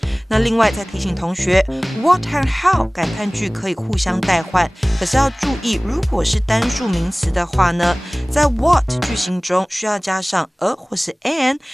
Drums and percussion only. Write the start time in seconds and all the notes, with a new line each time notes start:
0.03 kick
0.33 kick
0.63 snare
1.53 kick
1.83 snare
2.43 kick
2.73 kick
3.03 snare
3.93 kick
4.23 snare
4.83 kick, closed hi-hat, crash
5.13 kick, closed hi-hat
5.43 snare, closed hi-hat
5.73 closed hi-hat
6.03 kick, closed hi-hat
6.33 kick, closed hi-hat
6.63 snare, clap, closed hi-hat
6.93 open hi-hat
7.23 kick, closed hi-hat
7.53 kick, closed hi-hat
7.83 snare, closed hi-hat
8.13 closed hi-hat
8.43 kick, closed hi-hat
8.73 kick, closed hi-hat
9.03 snare, clap, closed hi-hat